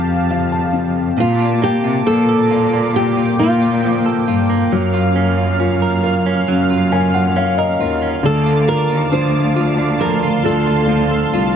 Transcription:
Already playing: F2 F3 C4 F4 G4 F5 A5
0.30 F3 F5
0.52 A5
0.73 C4
1.17 A#2 A#3 F4 A5 D6
1.40 F4
1.62 A#3 G4
1.84 C3 F4
2.06 A#2 F3 A#3 A4
2.29 A4
2.51 A#3 F4
2.73 A#3
2.94 A#2 A#3 G4 G5
3.17 F4
3.39 A#2 A#3 F4
3.62 F4
3.83 F3 A#3
4.06 A4
4.27 G2 A#3 F4
4.50 A#3
4.68 F#2 F5 F6
4.72 F#3
4.94 F4
5.15 C#4 A#4
5.38 F4
5.60 C#4 F4
5.82 A#4
6.03 F4 A#4
6.26 C#4
6.47 F#2 F#3 C#4
6.70 F4
6.92 C#4 A#4 G#5
7.14 F4 F#5
7.36 C#4 F5
7.58 A#4 D#5
7.80 D#2 F4 A#4
8.02 C#4
8.23 D2 D3 A4 F5 A5 D6
8.46 F4
8.67 D4 F4 A#4
8.90 D#2 F4
9.12 D2 F3 D4 C5
9.55 F4
9.79 D4
9.99 D3 F3 A#4 C6
10.23 F4
10.43 D2 D4 F4 A4
10.67 F4
10.87 F3 A3
11.11 A4
11.33 C2 F4

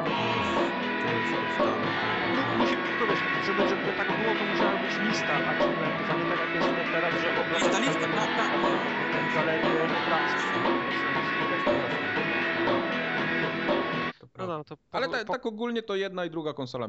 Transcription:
0.04 E1 E3 G#3 B3 E4 G#4 B4 E5 B5, kick, crash
0.19 snare
0.31 E1 B3 E4 G#4 C#5, ride
0.44 snare
0.56 B1 E3 G#3 B3 E4 G#4 B4, snare, ride
0.80 E1 B4, ride
1.07 E1 E3 B3 E4 G#4, kick, ride
1.32 E1 G#3 B3 E4 G#4, kick, ride
1.56 E1 E3 G#3 B3 E4 G#4 D5, snare, ride
1.81 F#1 F#3 A3 C#4 F#4 A4 C#5, kick, crash
1.85 F#5 C#6
1.98 E5
2.06 F#1 F#3 A3 C#4 F#4 F#5
2.21 snare
2.33 F#1 A3 C#4 F#4 D5, ride
2.48 snare
2.57 F#1 F#3 A3 C#4 F#4, snare, ride
2.61 C#5
2.84 F#1 C#5, ride
3.07 E1 F#3 A3 C#4 F#4, kick, ride
3.32 A3 C#4 F#4, kick, ride
3.56 F#1 F#3 A3 C#4 F#4, snare, ride
3.61 E5
3.82 F#1 A3 C#4 F#4, kick, ride
3.99 F#5
4.07 E1 E3 G#3 B3 E4 G#4 E5 G#5 B5 E6, kick, ride
4.22 snare
4.33 E1 G#3 B3 E4 E5, ride
4.48 snare
4.58 B1 E3 G#3 B3 E4 E5, snare, ride
4.85 E1, ride
4.97 F#5
5.08 E1 E3 G#3 B3 E4 G#5, kick, ride
5.34 E1 G#3 B3 E4 F#5, kick, ride
5.58 E1 E3 G#3 B3 E4 C#5, snare, ride
5.84 E1 G#3 B3 E4, kick, ride
5.96 D5
6.09 A1 A2 E3 A3 C#4 E4 A4 C#6, kick, ride
6.23 snare
6.35 A1 A3 C#4 E4, ride
6.48 E5
6.59 A1 A2 E3 A3 C#4 E4, snare, ride
6.86 A1 E5, ride
7.10 F#1 A2 E3 A3 C#4 E4, kick, ride
7.34 A3 C#4 E4, kick, ride
7.60 A1 E3 A3 C#4 E4 C#5, snare, ride
7.85 A1 A3 C#4 E4, kick, ride
8.01 D5
8.10 E1 E3 G#3 B3 E4 G#4 E5 B5, kick, crash
8.15 E5
8.36 E1 G#3 B3 E4 C#5, ride
8.51 snare
8.61 B1 E3 G#3 B3 E4, snare, ride
8.65 B4
8.87 E1 B4, ride
9.11 E1 E3 G#3 B3 E4, kick, ride
9.36 E1 G#3 B3 E4, kick, ride
9.46 A4
9.62 E1 E3 G#3 B3 E4 D5, snare, ride
9.88 F#1 F#3 A3 C#4 F#4 A4 C#5 F#5 C#6, kick, crash
10.03 E5
10.13 F#1 F#3 A3 C#4 F#4 F#5
10.38 F#1 A3 C#4 F#4 D5, ride
10.52 snare
10.63 F#1 F#3 A3 C#4 F#4 C#5, snare, ride
10.91 F#1 C#5, ride
11.13 E1 F#3 A3 C#4 F#4, kick, ride
11.39 A3 C#4 F#4, kick, ride
11.64 F#1 F#3 A3 C#4 F#4 E5, snare, ride
11.89 F#1 A3 C#4 F#4, kick, ride
12.05 F#5
12.14 E1 E3 G#3 B3 E4 B4 E5 G#5 E6, kick, ride
12.29 snare
12.40 E1 G#3 B3 E4 E5, ride
12.55 snare
12.65 B1 E3 G#3 B3 E4, snare, ride
12.69 E5
12.92 E1, ride
13.07 F#5
13.16 E1 E3 G#3 B3 E4 G#5, kick, ride
13.41 E1 G#3 B3 E4, kick, ride
13.46 E5
13.65 E1 E3 G#3, snare, ride
13.69 B3 E4 C#5
13.93 E1 G#3 B3 E4, kick, ride

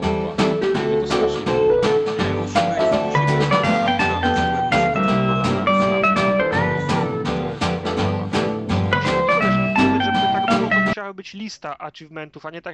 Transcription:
0.02 E2 E3 G3 C4 E4 A4, brush sweep, kick, snare
0.38 E3 G3 C4 E4 A4, kick, snare, hi-hat pedal
0.62 G4, snare
0.74 D2 D3 A3 C4 F#4 A4, brush sweep, kick, snare
1.09 D3 A3 C4 D4 E4 F#4 A4, kick, snare, hi-hat pedal
1.34 snare
1.46 B1 D3 A3 C4 F#4 A4 C5, brush sweep, kick, snare
1.70 B4
1.82 A1 D3 A3 C4 F#4 A4, kick, snare, hi-hat pedal
2.06 snare
2.19 G1 D3 F3 B3 D4 G4, brush sweep, kick, snare
2.55 D3 F3 B3 D4 G4 F5, kick, snare, hi-hat pedal
2.77 C4 D4 E4 F#4 A4 E5, snare
2.91 D2 D3 A3 C4 F#4 A4 D5, brush sweep, kick, snare
3.14 D3 B4
3.27 D3 A3 C4 F#4 A4, hi-hat pedal
3.40 snare
3.50 F#3 B3 D4 F4 G4 B4 D5, snare
3.63 G2 D3 F3 A3 B3 D4 G4 F5, brush sweep, kick, snare, crash
3.87 B3 G5
3.99 F2 D3 F3 B3 D4 G4 A5, kick, snare, hi-hat pedal
4.23 B3 D4 F4 G4 A4 G5, snare
4.35 E2 D3 F3 B3 D4 G4, brush sweep, kick, snare
4.71 D2 D3 F3 A3 B3 D4 G4 F5, kick, snare, hi-hat pedal
4.95 G3 C4 D4 E4 G4 A#4 E5
5.08 C2 C3 G3 A#3 E4 G4, brush sweep, kick, snare
5.43 G1 C3 G3 A#3 C4 D4 E4 G4 A#4, kick, snare, hi-hat pedal
5.67 G3 D5
5.80 A1 C3 G3 A#3 E4 G4, brush sweep, kick, snare
6.03 G3 E5
6.16 A#1 C3 G3 A#3 E4 G4 D5, kick, snare, hi-hat pedal
6.38 E3 B3 D4 F4 G4 A4 C5, muted upright bass stroke
6.52 G1 D3 F3 B3 D4 G4 B4, brush sweep, kick, snare
6.87 A1 D3 F3 B3 D4 F4 G4 A4, kick, snare, hi-hat pedal
7.03 C3 A4
7.25 D2 D3 F3 B3 D4 G4, brush sweep, kick, snare
7.61 F2 D3 F3 B3 D4 G4, kick, snare, hi-hat pedal
7.83 B3 D4 F4 G4 A4, snare
7.97 G2 D3 F3 B3 D4 G4, brush sweep, kick, snare
8.32 A2 D3 F3 B3 D4 F4 G4 A4, kick, snare, hi-hat pedal
8.69 G2 D3 F3 B3 D4 G4, brush sweep, kick, snare
8.93 D3 B4
9.05 D2 D3 F3 B3 D4 G4 C5, kick, snare, hi-hat pedal
9.28 F3 D5, snare
9.40 C2 C3 G3 A#3 E4 G4 E5, brush sweep, kick, snare
9.66 muted upright bass stroke
9.76 G1 C3 G3 A#3 C4 D4 E4 G4 A#4 A5, kick, snare, hi-hat pedal
9.99 A#3 G5
10.14 A#1 C3 G3 A#3 E4 G4, brush sweep, kick, snare
10.48 B1 C3 G3 A#3 E4 G4 F5, kick, snare, hi-hat pedal
10.71 G3 E5
10.86 C2 C3 G3 A#3 E4 G4, brush sweep, kick, snare

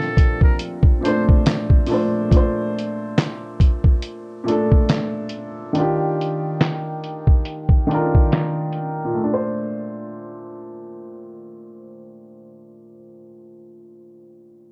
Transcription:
Already playing: A#2 F3 A3 C4 D4 G4 A4 C5
0.17 kick, closed hi-hat
0.41 A#4, kick
0.59 closed hi-hat
0.83 kick
1.01 A#2 A3 C5
1.05 D4 C5, closed hi-hat
1.29 kick
1.46 snare, clap, closed hi-hat
1.70 kick
1.86 A#2 A3, open hi-hat
1.91 D4 C5
2.29 A#2 A3, kick, closed hi-hat
2.34 D4 C5
2.79 closed hi-hat
3.18 snare, clap, closed hi-hat
3.60 kick, closed hi-hat
3.84 kick
4.02 closed hi-hat
4.44 A#2 A3
4.48 D4 A4, closed hi-hat
4.72 kick
4.89 snare, clap, closed hi-hat
5.29 closed hi-hat
5.73 D#3 D4, closed hi-hat
5.78 F4 G4
6.21 closed hi-hat
6.61 snare, clap, closed hi-hat
7.04 closed hi-hat
7.27 kick
7.45 closed hi-hat
7.69 kick
7.87 D#3 D4
7.91 F4 A#4, closed hi-hat
8.15 kick
8.32 snare, clap, closed hi-hat
8.73 closed hi-hat
9.04 A#2
9.14 A3
9.24 D4
9.34 C5

